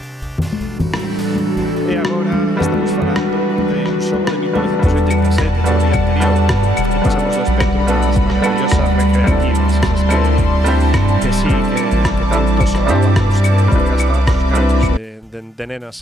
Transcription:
0.38 E3 G3 D4 F#4 A4, low conga
0.52 high conga
0.79 low conga
0.94 cross-stick, high conga
1.35 high conga
1.91 high conga
2.05 cross-stick
2.32 high conga
2.57 G3 B3 D4, low conga
2.61 F#4 A4 B4
2.74 high conga
3.02 low conga
3.16 cross-stick, high conga
3.58 high conga
3.86 cross-stick
4.14 high conga
4.27 cross-stick
4.53 G3 B3 D4 F#4 A4, high conga
4.79 E2 G3 B3 D4, kick, shaker
4.83 G3 F#4 A4 D5 F#5 A5
4.97 shaker
5.10 claves, shaker
5.25 shaker
5.38 kick, cross-stick, shaker
5.64 G3 B3 D4 F#4 A4, shaker
5.80 shaker
5.94 kick, claves, shaker
6.20 G3 B3 D4 F#4 A4, shaker
6.36 shaker
6.49 G2, kick, cross-stick, shaker
6.63 shaker
6.77 E1, claves, shaker
6.91 shaker
7.02 G3 B3 D4 B5, kick, shaker
7.07 F#4 A4
7.19 shaker
7.33 shaker
7.47 B1, shaker
7.60 kick, cross-stick, claves, shaker
7.87 G3 B3 D4 F#4 A4, shaker
8.02 shaker
8.16 kick, shaker
8.30 cross-stick
8.42 G3 B3 D4 F#4 A4, claves, shaker
8.58 shaker
8.72 D2, kick, cross-stick, shaker
8.86 shaker
8.99 A5 C6, shaker
9.14 shaker
9.24 D2 G3 C4 D4, kick, claves, shaker
9.29 E4 A4
9.41 shaker
9.55 shaker
9.69 shaker
9.83 kick, cross-stick, shaker
10.09 G3 C4 D4 E4 A4, claves, shaker
10.25 shaker
10.38 kick, shaker
10.64 G3 C4 D4 E4 G4, shaker
10.80 shaker
10.94 G2, kick, cross-stick, claves, shaker
11.08 shaker
11.22 D1 D6, shaker
11.36 shaker
11.46 G3 C4 D4, kick, shaker
11.51 E4 A4
11.64 shaker
11.77 claves, shaker
11.91 A1, shaker
12.05 kick, cross-stick, shaker
12.31 G3 C4 D4 E4 A4, shaker
12.47 shaker
12.60 kick, claves, shaker
12.75 cross-stick, shaker
12.87 G2 G3 C4 D4 E4 G4, shaker
13.03 shaker
13.16 kick, cross-stick, shaker
13.30 shaker
13.44 claves, shaker
13.58 shaker
13.68 C2 G3 C4 D4, kick, shaker
13.72 C4 E4 B4 E5 B5
13.86 shaker
14.00 claves, shaker
14.14 shaker
14.27 kick, cross-stick, shaker
14.53 G3 C4 D4 E4 B4, shaker
14.69 shaker
14.83 kick, claves, shaker

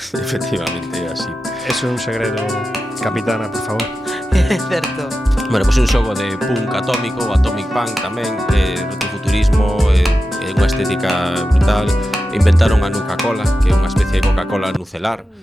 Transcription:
0.14 C3, shaker
0.30 shaker
0.40 E4, shaker
0.56 shaker
0.66 C4, finger snap, shaker
0.82 shaker
0.93 E4, shaker
1.08 shaker
1.19 C4, shaker
1.45 E4, shaker
1.59 shaker
1.70 C4, finger snap, shaker
1.86 shaker
1.97 E4, shaker
2.12 shaker
2.23 C3, shaker
2.37 finger snap, shaker
2.49 F#4, shaker
2.64 shaker
2.75 D4, finger snap, shaker
2.91 shaker
2.97 shaker
3.01 F#4
3.17 shaker
3.27 D4, shaker
3.43 shaker
3.53 F#4, shaker
3.69 shaker
3.80 D4, finger snap, shaker
3.95 shaker
4.06 F#4, shaker
4.22 shaker
4.31 C2 C3, shaker
4.48 shaker
4.58 D4, shaker
4.73 shaker
4.84 C4, finger snap, shaker
4.99 shaker
5.11 D4, shaker
5.25 G1, shaker
5.37 C4, shaker
5.52 shaker
5.63 G1 D4, shaker
5.79 shaker
5.89 G1 C4, finger snap, shaker
6.04 shaker
6.16 D4, shaker
6.30 shaker
6.41 C3, shaker
6.56 finger snap, shaker
6.67 F#4
6.83 shaker
6.94 D4, finger snap, shaker
7.09 shaker
7.19 F#4, shaker
7.34 C2, shaker
7.45 D4, shaker
7.61 shaker
7.71 F#4
7.87 shaker
7.97 D4, finger snap, shaker
8.13 shaker
8.23 E4, shaker
8.38 F#4, shaker
8.48 C2 C3, kick, shaker
8.65 shaker
8.76 E4, shaker
8.91 shaker
9.01 C4, finger snap, shaker
9.17 shaker
9.27 E4, kick, shaker
9.41 G1, shaker
9.53 A3, kick, shaker
9.68 shaker
9.79 C2 A4, kick, shaker
9.95 shaker
10.05 G1 E4, finger snap, shaker
10.21 shaker
10.31 C4, shaker
10.47 shaker
10.57 C3, kick, shaker
10.72 finger snap
10.83 F#4, shaker
11.00 shaker
11.09 D4, finger snap, shaker
11.25 shaker
11.35 F#4, shaker
11.50 C2, shaker
11.61 G3, kick, shaker
11.77 shaker
11.87 B4, kick, shaker
12.03 shaker
12.13 F#4, finger snap, shaker
12.29 shaker
12.39 E2 D4, shaker
12.56 shaker
12.65 C2 C3, kick, shaker
12.83 shaker
12.92 D4, shaker
13.09 shaker
13.19 C4, finger snap, shaker
13.35 shaker
13.44 D4, kick, shaker
13.59 G1, shaker
13.70 G3, kick, shaker
13.87 shaker
13.96 G1 C5, kick, shaker
14.12 shaker
14.22 G1 D4, finger snap, shaker
14.49 C4
14.65 shaker

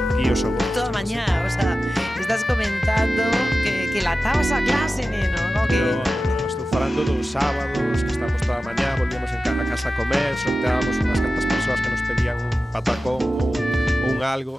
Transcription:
Already playing: F1 G4 B4
0.10 kick, maracas
0.24 A3 C4 D#4 F4 G4 A4, kick, closed hi-hat, maracas
0.44 high conga, maracas
0.59 A1, snare, closed hi-hat, maracas
0.79 maracas
0.93 closed hi-hat, low conga, maracas
1.14 maracas
1.27 A#1 F4, kick, closed hi-hat, maracas
1.48 maracas
1.61 A#3 C4 D4 F4 A4, kick, closed hi-hat, maracas
1.82 maracas
1.95 D2 A#4, snare, closed hi-hat, maracas
2.16 D5, high conga, maracas
2.29 closed hi-hat, low conga, maracas
2.49 kick, maracas
2.63 F2 C5, closed hi-hat, maracas
2.83 kick, maracas
2.97 A#3 C4 D4 F4 A4, kick, closed hi-hat, maracas
3.18 high conga, maracas
3.32 D#1, snare, closed hi-hat, maracas
3.52 kick, maracas
3.66 closed hi-hat, low conga, maracas
3.87 maracas
4.00 E1 B4, closed hi-hat, maracas
4.22 maracas
4.33 G3 B3 D4 E4 F#4, kick, closed hi-hat, maracas
4.55 maracas
4.68 G1, snare, closed hi-hat, maracas
4.89 high conga, maracas
5.02 C#5, closed hi-hat, low conga, maracas
5.22 kick, maracas
5.36 A1, closed hi-hat, maracas
5.56 kick, maracas
5.69 A3 B3 C#4 E4 G4 B4, kick, closed hi-hat, maracas
5.92 high conga, maracas
6.05 E2 A4, snare, closed hi-hat, maracas
6.25 kick, maracas
6.39 closed hi-hat, low conga, maracas
6.59 maracas
6.72 D2 A3 B3 D4 E4 F#4, kick, closed hi-hat, crash, maracas
6.93 maracas
7.07 kick, closed hi-hat, maracas
7.27 maracas
7.40 C#2 B3, snare, closed hi-hat, maracas
7.60 high conga, maracas
7.74 B1 D3 A3 B3 C#4 E4 F#4, closed hi-hat, high conga, low conga, maracas
7.94 kick, maracas
8.08 D2 D4, closed hi-hat, low conga, maracas
8.28 kick, maracas
8.42 kick, closed hi-hat, maracas
8.63 E4, high conga, maracas
8.77 B1, snare, closed hi-hat, maracas
8.97 kick, high conga, maracas
9.11 F#4, closed hi-hat, low conga, maracas
9.32 maracas
9.45 C2 A#3 C4 D4 D#4 G4, closed hi-hat, maracas
9.66 maracas
9.79 G4, closed hi-hat, maracas
10.00 maracas
10.12 A#1 A#4, snare, closed hi-hat, maracas
10.33 high conga, maracas
10.46 D2 A3 C4 D#4 F4 G4, closed hi-hat, high conga, low conga, maracas
10.67 G4, kick, maracas
10.81 F1, closed hi-hat, low conga, maracas
11.01 B4, kick, maracas
11.15 A3 C4 D#4 F4 G4 A4, kick, closed hi-hat, maracas
11.36 high conga, maracas
11.50 A1, snare, closed hi-hat, maracas
11.70 high conga, maracas
11.84 closed hi-hat, low conga, maracas
12.05 maracas
12.18 A#1, kick, closed hi-hat, maracas
12.39 maracas
12.52 kick, closed hi-hat, maracas
12.72 maracas
12.85 D2, snare, closed hi-hat, maracas
13.06 high conga, maracas
13.19 C2 A#3 C4 D4 F4 A4, closed hi-hat, high conga, low conga, maracas
13.40 kick, maracas
13.53 A1 D5, closed hi-hat, low conga, maracas
13.74 kick, maracas
13.88 kick, closed hi-hat, maracas
14.09 high conga, maracas

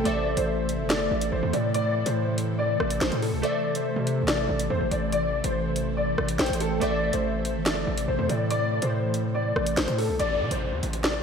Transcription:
Already playing: C3 A3
0.04 A1 E3 A3 A4 C5 D5 E5, closed hi-hat
0.37 A1 C5, closed hi-hat
0.69 closed hi-hat
0.79 G1
0.90 D5, snare, closed hi-hat
1.11 A1
1.21 closed hi-hat
1.32 A1 C5
1.43 E2
1.53 A2 D5, closed hi-hat
1.74 D5, closed hi-hat
2.06 A2 C5, closed hi-hat
2.38 closed hi-hat
2.59 D5
2.80 A1, cross-stick
2.90 closed hi-hat
3.01 A1 C5, snare, closed hi-hat
3.12 A2, closed hi-hat
3.22 A4, open hi-hat
3.33 C2
3.42 E3 A3 A4 C5 D5 E5, closed hi-hat
3.75 C5, closed hi-hat
3.96 C3
4.07 closed hi-hat
4.23 A1
4.28 D5, snare, closed hi-hat
4.49 A1
4.59 closed hi-hat
4.70 E2 C5
4.81 A1
4.91 A1 D5, closed hi-hat
5.12 D5, closed hi-hat
5.44 A1 C5, closed hi-hat
5.76 closed hi-hat
5.97 D5
6.18 A1, cross-stick
6.28 closed hi-hat
6.38 A1 A3 A4 C5 G5, snare, closed hi-hat
6.46 A1, closed hi-hat
6.53 closed hi-hat
6.60 A4, closed hi-hat
6.80 A1 C3 A3 A4 C5 D5 E5, closed hi-hat
7.13 A1 C5, closed hi-hat
7.45 closed hi-hat
7.55 G1
7.66 D5, snare, closed hi-hat
7.87 A1
7.98 closed hi-hat
8.08 A1 C5
8.19 E2
8.29 A2 D5, closed hi-hat
8.51 D5, closed hi-hat
8.82 A2 C5, closed hi-hat
9.14 closed hi-hat
9.35 D5
9.56 A1, cross-stick
9.66 closed hi-hat
9.77 A1 C5, snare, closed hi-hat
9.88 A2, closed hi-hat
9.98 A4, open hi-hat
10.09 C2
10.19 A1 D5, closed hi-hat, downlifter
10.41 C3
10.51 A1 C5, closed hi-hat
10.72 E2
10.83 A1, closed hi-hat
10.93 closed hi-hat
11.04 D5, snare

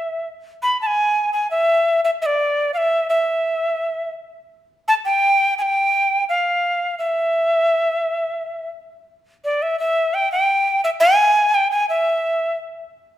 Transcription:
Already playing: E5
0.63 B5
0.82 A5
0.86 G#5
1.33 G#5
1.51 E5
2.04 E5
2.22 E5
2.26 D5
2.74 E5 F5
3.10 E5
4.88 A5
5.05 G5
5.58 G5 G#5
6.29 F5
6.99 E5
9.45 D5
9.62 E5
9.79 E5
10.14 G5
10.32 G5
10.84 E5
11.00 G#5
11.54 G5
11.71 G#5
11.89 E5

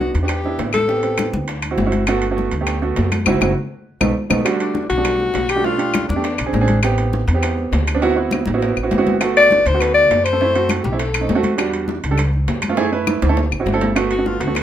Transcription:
Already playing: B3 D4 F#4
0.00 high bongo, low timbale
0.14 E2, high conga, high timbale
0.22 B3 D4 F#4 G4
0.28 G4, high bongo, high conga, high timbale, claves
0.44 B3 D4 E4, high bongo, high conga
0.59 A1, high bongo, low bongo, high conga, high timbale, low timbale
0.73 A4, high bongo, high conga, high timbale, claves
0.88 B3 C4 G4, high bongo, high conga
1.03 B3 C4 G4, high conga, high timbale
1.18 high bongo, high conga, high timbale, low timbale, claves
1.33 D2, high bongo, high conga
1.48 high bongo, high conga, high timbale
1.62 high bongo, high conga, high timbale, claves
1.71 C4 E4 F#4
1.78 G1, high bongo, low bongo, high conga, low timbale
1.86 C4 E4 F#4
1.92 high bongo, high conga, high timbale
2.07 A3 B3 F#4, high bongo, high timbale, claves
2.22 high bongo, high conga, high timbale
2.31 A3 B3 F#4
2.37 high bongo, high conga, low timbale
2.51 D2, high conga, high timbale
2.61 A3 B3 G4
2.67 high bongo, high conga, high timbale, claves
2.82 A3 B3 F#4, high bongo, high conga
2.96 F#2, high bongo, low bongo, high conga, high timbale, low timbale
3.12 high bongo, high conga, high timbale, claves
3.26 F#1 C4 E4 F#4, low bongo, high conga, high timbale, claves
3.41 F#1 C4 E4 F#4, low bongo, high conga, high timbale, claves
4.01 B1 A3 B3 D#4, low bongo, high conga, high timbale, claves
4.30 B1 A3 B3 D#4, low bongo, high conga, high timbale, claves
4.45 G3 A3 D4 F#4, high bongo, high conga, high timbale, claves
4.60 D4, high bongo, high conga, high timbale
4.74 high bongo, high conga, low timbale
4.89 B1 F#4, high conga, high timbale
4.97 G3 A3 D4 F#4
5.05 high bongo, high conga, high timbale, claves
5.20 high bongo, high conga
5.34 B1, high bongo, low bongo, high conga, high timbale, low timbale
5.49 G4, high bongo, high timbale, claves
5.56 G3 A3 D4 F#4
5.64 A3 D4 F4, high bongo, high conga
5.78 A3 D4 G4, high conga, high timbale
5.94 high bongo, high conga, high timbale, low timbale, claves
6.08 E2 D4, high bongo, high conga
6.16 A3 D4 G4
6.24 high bongo, high conga, high timbale
6.38 B1, high bongo, high conga, high timbale, claves
6.46 C4 D4 G#4
6.53 A1, high bongo, low bongo, high conga, low timbale
6.61 C4 D4 G#4
6.68 high bongo, high conga, high timbale
6.83 B3 C4 G4, high bongo, high timbale, claves
6.98 high bongo, high conga, high timbale
7.13 high bongo, high conga, low timbale
7.28 E2, high conga, high timbale
7.34 B3 C4 G4
7.43 high bongo, high conga, high timbale, claves
7.58 high bongo, high conga
7.72 D2, high bongo, low bongo, high conga, high timbale, low timbale
7.87 high bongo, high timbale, claves
7.95 B3 C4 D4
8.02 B3 C4 E4 F#4, high bongo, high conga, high timbale
8.16 B3 C4 E4 F#4, high conga
8.31 high bongo, high conga, low timbale, claves
8.46 A1, high bongo, high conga, low timbale
8.54 B3 C4 E4 F#4
8.61 high bongo, high conga, low timbale
8.76 A1, high bongo, high conga, claves
8.83 B3 C4 E4 F#4
8.91 G1, high bongo, low bongo, high conga, low timbale
8.98 B3 C4 E4 F#4
9.07 high bongo, high conga, low timbale
9.20 A3 B3 F#4, high bongo, high conga, high timbale, claves
9.37 D5, high bongo, high conga, high timbale
9.51 high bongo, high conga, low timbale
9.66 D2 C5, high conga, high timbale
9.74 A3 B3 F#4
9.80 B4, high bongo, high conga, high timbale, claves
9.94 D5, high bongo, high conga
10.10 F#2, high bongo, low bongo, high conga, high timbale, low timbale
10.24 C5, high bongo, high timbale, claves
10.33 A3 B3 A4
10.40 A3 C4 E4, high bongo, high conga
10.55 A3 C4 F#4, high conga, high timbale
10.69 high bongo, high conga, high timbale, low timbale, claves
10.83 B1 G4, high bongo, high conga
10.92 A3 C4 E4
10.98 A4, high bongo, high conga, high timbale
11.14 high bongo, high conga, high timbale, claves
11.21 A3 C4 D#4
11.29 E2, high bongo, low bongo, high conga, low timbale
11.35 A3 C4 F#4
11.43 high bongo, high conga, high timbale
11.58 G3 D4 F#4, high bongo, high conga, high timbale, claves
11.73 high bongo, high conga, high timbale
11.88 high bongo, high conga, low timbale
12.03 C#2, high conga, high timbale
12.11 G3 D4 A4
12.18 high bongo, high conga, high timbale, claves
12.33 high bongo, high conga
12.48 F#2, high bongo, low bongo, high conga, high timbale, low timbale
12.62 high bongo, high conga, high timbale, claves
12.69 A3 B3 F4
12.77 A3 E4 G#4, high bongo, high conga, high timbale
12.92 A3 E4 B4, high conga
13.07 high bongo, high conga, high timbale, claves
13.22 D2, high bongo, high conga, high timbale
13.29 A3 E4 A4
13.37 high bongo, high conga, low timbale
13.51 A1, high bongo, high conga, claves
13.59 C4 E4 F#4
13.66 G1, high bongo, low bongo, high conga, low timbale
13.73 C4 E4 A4
13.81 high bongo, high conga, low timbale
13.96 A3 B3 F#4, high bongo, high timbale, claves
14.11 F#4, high bongo, high conga, high timbale
14.18 A3 B3 F#4
14.26 F4, high bongo, high conga, low timbale
14.40 D2 F#4, high conga, high timbale
14.47 A3 B3 F#4
14.55 high bongo, high conga, high timbale, claves

